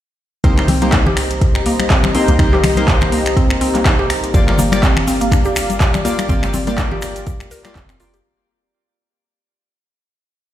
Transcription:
0.44 808-style bass C2, synth keys A#3 D#4 G4 C5, synth pluck C4, analog synth pad G4 C5 D#5 A#5, kick, closed hi-hat, mid tom
0.58 synth keys A#3 D#4 G4 C5, finger snap, clap, mid tom
0.68 synth pluck C4, open hi-hat, high conga, low conga
0.82 synth keys A#3 D#4 G4 C5, synth pluck A#3, closed hi-hat, high conga
0.92 synth pluck D#4, finger snap, kick, clap, closed hi-hat
1.07 synth pluck G4, low conga
1.17 finger snap, open hi-hat
1.31 closed hi-hat
1.41 kick, closed hi-hat
1.55 finger snap
1.66 synth pluck A#3, open hi-hat
1.79 finger snap, closed hi-hat, high conga
1.90 synth pluck C4, kick, clap, closed hi-hat
2.03 finger snap, high conga, low conga
2.15 synth keys A#3 D#4 G4 C5, synth pluck C4, open hi-hat
2.28 808-style bass C2, synth pluck A#3, closed hi-hat, high conga
2.39 808-style bass C2, synth keys A#3 D#4 G4 C5, synth pluck D#4, finger snap, kick, closed hi-hat, mid tom
2.53 synth keys A#3 D#4 G4 C5, synth pluck G4, clap, mid tom
2.63 finger snap, open hi-hat, high conga, low conga
2.77 synth keys A#3 D#4 G4 C5, closed hi-hat, high conga
2.88 kick, clap, closed hi-hat
3.01 finger snap, low conga
3.12 synth pluck A#3, open hi-hat
3.26 finger snap, closed hi-hat
3.37 synth pluck C4, kick, closed hi-hat
3.50 finger snap
3.61 synth pluck C4, open hi-hat
3.75 synth pluck A#3, clap, closed hi-hat, high conga
3.85 synth pluck D#4, finger snap, kick, clap, closed hi-hat, mid tom
3.99 synth pluck G4
4.10 finger snap, open hi-hat
4.24 closed hi-hat
4.34 808-style bass G1, synth keys A#3 F4 G4 D5, analog synth pad D5 F5, kick, closed hi-hat, mid tom, shaker
4.48 synth keys A#3 F4 G4 D5, finger snap, clap, mid tom
4.58 synth pluck A#3, open hi-hat, high conga, low conga, shaker
4.72 synth keys A#3 F4 G4 D5, finger snap, closed hi-hat, high conga, shaker
4.83 synth pluck C4, kick, clap, closed hi-hat, shaker
4.96 finger snap, low conga
5.08 synth pluck C4, open hi-hat, shaker
5.21 synth pluck A#3, closed hi-hat, shaker
5.32 synth pluck D4, finger snap, kick, closed hi-hat, shaker
5.45 synth pluck G4, shaker
5.56 finger snap, open hi-hat, shaker
5.70 closed hi-hat, high conga, shaker
5.80 kick, clap, closed hi-hat, shaker
5.94 finger snap, high conga, low conga, shaker
6.05 synth keys A#3 F4 G4 D5, synth pluck A#3, open hi-hat, shaker
6.18 finger snap, closed hi-hat, high conga, shaker
6.29 808-style bass G1, synth keys A#3 F4 G4 D5, synth pluck C4, kick, closed hi-hat, mid tom, shaker
6.43 synth keys A#3 F4 G4 D5, finger snap, clap, mid tom, shaker
6.54 synth pluck C4, open hi-hat, high conga, low conga, shaker
6.67 synth keys A#3 F4 G4 D5, synth pluck A#3, closed hi-hat, high conga, shaker
6.78 synth pluck D4, finger snap, kick, clap, closed hi-hat, shaker
6.91 synth pluck G4, low conga
7.02 finger snap, open hi-hat, shaker
7.16 closed hi-hat, shaker
7.27 kick, closed hi-hat, high conga, shaker
7.40 finger snap, shaker
7.51 synth pluck A#4, open hi-hat, shaker
7.65 synth keys A#3 F4 G4 D5, finger snap, clap, closed hi-hat, high conga, shaker
7.75 808-style bass F1, synth pluck C4, kick, clap, closed hi-hat, mid tom, shaker
7.89 synth pluck C4, finger snap, shaker
8.00 synth keys A#3 F4 G4 D5, synth pluck F4, open hi-hat, shaker
8.14 synth pluck G4, closed hi-hat, shaker

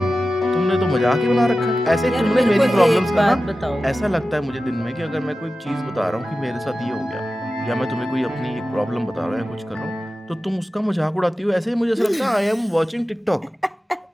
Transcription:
Already playing: cello F#2, french horn F#4, oboe D5
0.13 felt piano F#4
0.41 felt piano B3, oboe D5
0.70 cello F#2, felt piano F#4
0.98 cello B2, felt piano B3, oboe B4
1.28 cello B2, felt piano F#4
1.58 cello B2, felt piano B3, oboe A4, glockenspiel E6
1.86 cello E2, french horn E4, felt piano G#4, oboe G#4
2.16 felt piano B3
2.45 cello B2, felt piano G#4
2.74 felt piano B3
3.03 cello E2, felt piano G#4
3.32 cello D2, felt piano B3
3.62 cello D2, felt piano G#4
3.91 felt piano B3
4.20 felt piano G#4
4.48 cello A2, felt piano C4, french horn E4, oboe C5, glockenspiel E6
4.78 cello A2, felt piano C5
4.92 cello A2
5.08 felt piano C4
5.37 felt piano A4
5.66 cello D3, felt piano C4, oboe E5
5.95 cello A2, felt piano A4, oboe E5
6.24 felt piano E4, oboe G#5
6.53 cello A2, felt piano A4
6.83 felt piano C4
7.11 cello A2, felt piano A4, oboe A5, glockenspiel G#6
7.32 glockenspiel B6
7.41 cello A2, felt piano C4
7.51 cello A2, glockenspiel C7
7.71 felt piano A4
8.00 felt piano C4
8.28 cello D3, felt piano A4
8.58 cello A2, felt piano C4
8.87 felt piano A4
9.16 cello A2, felt piano C4
9.46 felt piano A4
9.74 cello A2, felt piano A3, french horn E4, oboe A5, glockenspiel A6

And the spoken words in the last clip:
तुमने तो मज़ाक ही बना रखा है। ऐसे यार, तुमने मेरी प्रॉब्लम्स का ना ऐसा लगता है मुझे दिन में कि अगर मैं कोई चीज़ बता रहा हूँ कि मेरे साथ ये हो गया या मैं तुम्हें कोई अपनी एक प्रॉब्लम बता रहा हूँ या कुछ कर रहा हूँ तो तुम उसका मज़ाक उड़ाती हो। ऐसे ही मुझे ऐसा लगता है आई एम वॉचिंग टिकटॉक